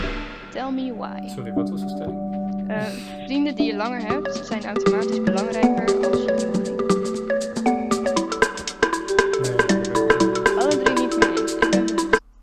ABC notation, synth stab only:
X:1
M:4/4
L:1/8
Q:"Swing 16ths" 1/4=118
K:Em
V:1 name="Synth stab"
[DFGe]6 [DFGe]2 | [DFGe]6 [DFGe]2 | [B,GAd]6 [B,GAd]2 | [B,GAd]6 [B,GAd]2 |
[G,EFd]6 [G,EFd]2 | [G,EFd]6 [G,EFd]2 |]